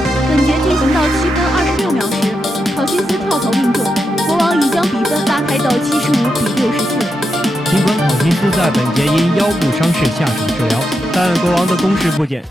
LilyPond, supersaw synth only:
\new Staff \with { instrumentName = "Supersaw synth" } { \time 4/4 \key g \minor \tempo 4 = 138 c''16 c'16 c'16 c''16 c'16 c'16 ees''16 c'16 c'16 c''16 c'16 r16 c'16 c'16 g'16 c'16 | <bes' d''>16 g'16 g'16 <bes' d''>16 g'16 g'16 <d'' f''>16 g'16 g'16 <g' ees''>16 g'16 r16 g'16 g'16 <bes' d''>16 g'16 | <bes' g''>16 g'16 g'16 <bes' g''>16 g'16 g'16 <g'' bes''>16 g'16 g'16 <f'' a''>16 g'16 r16 g'16 g'16 <bes' g''>16 g'16 | <f' d''>16 d'16 d'16 <f' d''>16 d'16 d'16 <d'' f''>16 d'16 d'16 <c'' ees''>16 d'16 r16 d'16 d'16 <f' d''>16 d'16 |
<d'' f''>16 a'16 a'16 <d'' f''>16 a'16 a'16 <f'' a''>16 a'16 a'16 <d'' g''>16 a'16 r16 a'16 a'16 <c'' ees''>16 a'16 | <c'' ees''>16 ees'16 ees'16 <c'' ees''>16 ees'16 ees'16 <ees'' g''>16 ees'16 <c'' ees''>16 ees'16 ees'16 <c'' ees''>16 ees'16 ees'16 <ees'' g''>16 ees'16 | <c'' ees''>16 ees'16 ees'16 <c'' ees''>16 ees'16 ees'16 <ees'' g''>16 ees'16 <c'' ees''>16 ees'16 ees'16 <c'' ees''>16 ees'16 ees'16 <ees'' g''>16 ees'16 | }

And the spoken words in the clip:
本节进行到七分二十六秒时，考辛斯跳投命中，国王已将比分拉开到七十五比六十四。尽管考辛斯在本节因腰部伤势下场治疗，但国王的攻势不减。